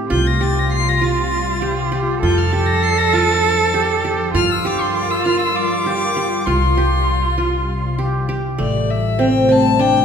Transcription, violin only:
0, 0, Header, 1, 2, 480
1, 0, Start_track
1, 0, Tempo, 605449
1, 85, Time_signature, 7, 3, 24, 8
1, 7964, End_track
2, 0, Start_track
2, 0, Title_t, "Violin"
2, 0, Program_c, 0, 40
2, 88, Note_on_c, 0, 91, 88
2, 215, Note_on_c, 0, 94, 82
2, 226, Note_off_c, 0, 91, 0
2, 337, Note_on_c, 0, 93, 92
2, 349, Note_off_c, 0, 94, 0
2, 467, Note_on_c, 0, 94, 85
2, 479, Note_off_c, 0, 93, 0
2, 571, Note_off_c, 0, 94, 0
2, 576, Note_on_c, 0, 96, 102
2, 702, Note_on_c, 0, 94, 90
2, 714, Note_off_c, 0, 96, 0
2, 825, Note_on_c, 0, 93, 94
2, 837, Note_off_c, 0, 94, 0
2, 1535, Note_off_c, 0, 93, 0
2, 1775, Note_on_c, 0, 91, 89
2, 1887, Note_on_c, 0, 89, 79
2, 1899, Note_off_c, 0, 91, 0
2, 1994, Note_on_c, 0, 93, 91
2, 2006, Note_off_c, 0, 89, 0
2, 2110, Note_on_c, 0, 94, 93
2, 2122, Note_off_c, 0, 93, 0
2, 2244, Note_on_c, 0, 96, 106
2, 2256, Note_off_c, 0, 94, 0
2, 2363, Note_on_c, 0, 94, 100
2, 2375, Note_off_c, 0, 96, 0
2, 2481, Note_on_c, 0, 93, 102
2, 2493, Note_off_c, 0, 94, 0
2, 3202, Note_off_c, 0, 93, 0
2, 3454, Note_on_c, 0, 89, 110
2, 3577, Note_on_c, 0, 88, 93
2, 3589, Note_off_c, 0, 89, 0
2, 3700, Note_on_c, 0, 86, 102
2, 3712, Note_off_c, 0, 88, 0
2, 3815, Note_on_c, 0, 84, 87
2, 3827, Note_off_c, 0, 86, 0
2, 3926, Note_on_c, 0, 86, 94
2, 3938, Note_off_c, 0, 84, 0
2, 4050, Note_on_c, 0, 88, 94
2, 4062, Note_off_c, 0, 86, 0
2, 4167, Note_off_c, 0, 88, 0
2, 4174, Note_on_c, 0, 89, 105
2, 4279, Note_off_c, 0, 89, 0
2, 4284, Note_on_c, 0, 88, 96
2, 4404, Note_on_c, 0, 86, 110
2, 4415, Note_off_c, 0, 88, 0
2, 5120, Note_on_c, 0, 84, 90
2, 5132, Note_off_c, 0, 86, 0
2, 6321, Note_off_c, 0, 84, 0
2, 6830, Note_on_c, 0, 74, 88
2, 7060, Note_on_c, 0, 76, 86
2, 7072, Note_off_c, 0, 74, 0
2, 7302, Note_on_c, 0, 79, 95
2, 7313, Note_off_c, 0, 76, 0
2, 7541, Note_on_c, 0, 81, 103
2, 7553, Note_off_c, 0, 79, 0
2, 7775, Note_on_c, 0, 79, 104
2, 7787, Note_off_c, 0, 81, 0
2, 7964, Note_off_c, 0, 79, 0
2, 7964, End_track
0, 0, End_of_file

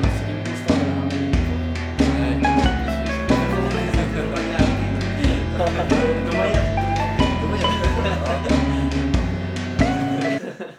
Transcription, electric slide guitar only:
0, 0, Header, 1, 2, 480
1, 0, Start_track
1, 0, Tempo, 650759
1, 25, Time_signature, 4, 2, 24, 8
1, 7661, End_track
2, 0, Start_track
2, 0, Title_t, "Electric slide guitar"
2, 0, Program_c, 0, 29
2, 1804, Note_on_c, 0, 80, 97
2, 1949, Note_off_c, 0, 80, 0
2, 1959, Note_on_c, 0, 78, 93
2, 2107, Note_off_c, 0, 78, 0
2, 2124, Note_on_c, 0, 76, 103
2, 2269, Note_off_c, 0, 76, 0
2, 2281, Note_on_c, 0, 73, 89
2, 2428, Note_off_c, 0, 73, 0
2, 2443, Note_on_c, 0, 71, 88
2, 2589, Note_off_c, 0, 71, 0
2, 2601, Note_on_c, 0, 67, 79
2, 2747, Note_off_c, 0, 67, 0
2, 2761, Note_on_c, 0, 69, 98
2, 3218, Note_off_c, 0, 69, 0
2, 4367, Note_on_c, 0, 71, 103
2, 4665, Note_off_c, 0, 71, 0
2, 4681, Note_on_c, 0, 76, 86
2, 4982, Note_off_c, 0, 76, 0
2, 4996, Note_on_c, 0, 79, 89
2, 5145, Note_off_c, 0, 79, 0
2, 5161, Note_on_c, 0, 81, 90
2, 5307, Note_off_c, 0, 81, 0
2, 5311, Note_on_c, 0, 83, 96
2, 5617, Note_off_c, 0, 83, 0
2, 5637, Note_on_c, 0, 83, 93
2, 6561, Note_off_c, 0, 83, 0
2, 7239, Note_on_c, 0, 78, 110
2, 7541, Note_off_c, 0, 78, 0
2, 7558, Note_on_c, 0, 76, 80
2, 7661, Note_off_c, 0, 76, 0
2, 7661, End_track
0, 0, End_of_file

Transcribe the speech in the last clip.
Alltså din motståndare hamnar ju inte bakom dig. Så. Nej, förhoppningsvis. Ja. Förhoppningsvis inte, de var jävligt illa ute. De var knas. jävligt dåligt. De var jävligt dåliga. Ja. Ja, då är det knas.